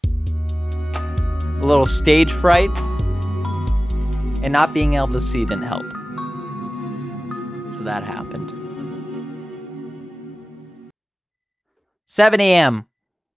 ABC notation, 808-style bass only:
X:1
M:4/4
L:1/16
Q:1/4=132
K:Ebm
V:1 name="808-style bass" clef=bass
E,,2 E,,8 E,,6 | =B,,,6 B,,,4 ^F,,6 | A,,,2 A,,,4- A,,, z3 A,,,6 | z16 |
z16 | z16 |]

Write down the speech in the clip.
A little stage fright and not being able to see didn't help. So that happened. 7 a.m.